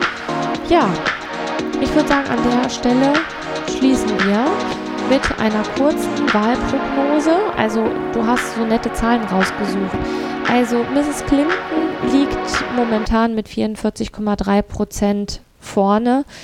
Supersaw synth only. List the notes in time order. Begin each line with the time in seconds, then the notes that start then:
Already playing: D#3 F#3 A#3 C#4 D#4
3.68 D#3 F#3 G#3 B3
5.77 D3 F3 A#3 F4
7.85 D#3 F#3 A#3 C#4 F#4
12.03 G#3 B3